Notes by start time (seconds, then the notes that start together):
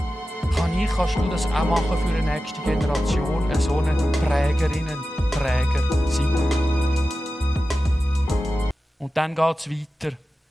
Already playing: F#3 A3 C4 D#4 G#4 F#5 C6
0.28 cabasa
0.43 D#2, kick, cabasa
0.57 snare, cabasa
0.73 G#1
0.87 cabasa
1.03 cabasa
1.15 G#1 F#3 A3 C4 D#4 G#4, kick, cabasa
1.47 cabasa
1.58 F#3 A3 C4
1.62 D#4 G#4, cabasa
1.76 snare, cabasa
1.92 cabasa
2.06 cabasa
2.22 cabasa
2.36 cabasa
2.64 G#1 F#3 A3 C4 D#4, cabasa
2.68 G#4
2.81 kick, snare, cabasa
2.93 G#1 F#3 A3 C4 D#4 G#4, snare, cabasa
3.08 F#3 A3 C4 D#4 F#4, kick
3.25 cabasa
3.41 cabasa
3.52 C#2 E3 B3 C#4 D#4 G#4 B4 D#6, kick, open hi-hat, cabasa
3.69 open hi-hat
3.84 cabasa
3.95 E3 B3 C#4, open hi-hat
4.00 D#4 G#4, cabasa
4.14 snare, open hi-hat, cabasa
4.30 cabasa
4.44 cabasa
4.59 open hi-hat, cabasa
4.73 kick, open hi-hat, cabasa
4.89 open hi-hat
5.03 cabasa
5.18 G#1, kick, cabasa
5.32 snare, open hi-hat, cabasa
5.48 C#2, open hi-hat
5.63 cabasa
5.77 open hi-hat, cabasa
5.90 C#2 E3 B3 C#4 D#4 G#4, kick, open hi-hat, cabasa
6.07 open hi-hat
6.22 cabasa
6.33 E3 B3
6.37 C#4 D#4 G#4, open hi-hat, cabasa
6.51 snare, open hi-hat, cabasa
6.67 cabasa
6.81 cabasa
6.96 open hi-hat, cabasa
7.11 open hi-hat, cabasa
7.26 open hi-hat
7.40 C#2, cabasa
7.56 kick, cabasa
7.70 C#2, snare, open hi-hat, cabasa
7.85 kick, open hi-hat
8.00 cabasa
8.15 open hi-hat, cabasa
8.28 G#1 F#3 A3 C4 D#4 G#4 F#5 C6, kick, open hi-hat, cabasa
8.45 open hi-hat
8.60 cabasa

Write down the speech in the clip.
Kann ich, kannst du das auch machen für eine nächste Generation, eine so eine Prägerin, ein Präger sein? Und dann geht es weiter.